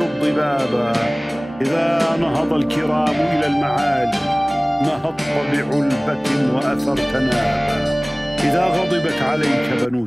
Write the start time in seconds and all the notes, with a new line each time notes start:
Already playing: D3 F3 A3 C4 D4 A4 C5
0.23 D3 A3, closed hi-hat
0.58 D3 A3 C4 D4 A4, closed hi-hat
0.93 D2 D3 F3 A#3 C4 D4 A#4, kick, closed hi-hat
1.29 D3 A#3, closed hi-hat
1.64 D3 F3 A#3 C4 D4 A#4, closed hi-hat
2.00 D2 D3 F3 A#3 C4 D4 A#4, kick, snare, closed hi-hat
2.35 D3 A#3, closed hi-hat
2.70 D3 A#3 C4 D4 A#4, closed hi-hat
3.07 G1 G2 D3 F3 G3 A#3 D4 G4 F5, kick, closed hi-hat
3.42 G2 D3 G5, closed hi-hat
3.77 G2 D3 F3 A#3 D4 G4 F5, closed hi-hat
4.12 G2 D3 F3 A#3 D4 G4 G5, kick, snare, closed hi-hat
4.48 G2 D3 F5, closed hi-hat
4.83 G2 D3 F3 A#3 D4 G4, closed hi-hat
5.18 D2 D3 F3 A3 C4 D4 A4, kick, closed hi-hat, tambourine
5.54 D3 A3, closed hi-hat
5.72 tambourine
5.90 D3 F3 A3 C4 D4 A4, closed hi-hat
6.24 D2 D3 F3 A3 C4 D4 A4, kick, snare, closed hi-hat, tambourine
6.44 tambourine
6.61 D3 A3, closed hi-hat
6.79 tambourine
6.95 D3 A3 C4 D4 A4 D5, closed hi-hat
7.15 tambourine
7.32 D2 D3 F3 A3 C4 D4 A4 F5, kick, closed hi-hat, tambourine
7.67 D3 A3 D5, closed hi-hat
7.85 tambourine
8.02 D3 F3 A3 C4 D4 A4 D5, closed hi-hat
8.38 D3 F3 A3 C4 D4 A4 F5, kick, snare, closed hi-hat, tambourine
8.55 tambourine
8.74 D3 A3 D5, closed hi-hat
8.90 tambourine
9.09 D3 A3 C4 D4 A#4, closed hi-hat
9.27 tambourine
9.43 D2 D3 F3 A#3 C4 D4 A#4, kick, closed hi-hat, tambourine
9.79 D3 A#3, closed hi-hat